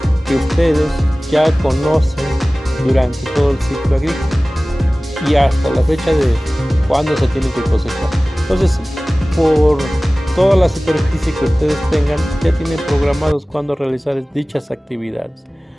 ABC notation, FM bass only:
X:1
M:4/4
L:1/16
Q:"Swing 16ths" 1/4=126
K:Bbdor
V:1 name="FM bass" clef=bass
B,,, z2 D,, z2 E,, E,,, E,, z4 z E,, z | B,,, z2 D,, z2 C,, C, G,, G,, z G,, G,, z B,,, z | B,,, z2 D,, z2 E,, E,,, E,, z4 D,, D,, z | B,,, z2 D,, z2 C,, C, G,, G,, z G,, G,, z B,,, z |
B,,, z2 D,, z2 E,, E,,, E,, z4 z E,, z | B,,, z2 D,, z2 C,, C, G,, G,, z G,, G,, z B,,, z | B,,, z2 D,, z2 E,, E,,, B,,, z4 z E,, E,, |]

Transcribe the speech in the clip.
que ustedes ya conocen durante todo el ciclo agrícola y hasta la fecha de cuándo se tienen que cosechar. Entonces, por toda la superficie que ustedes tengan, ya tienen programados cuándo realizar dichas actividades.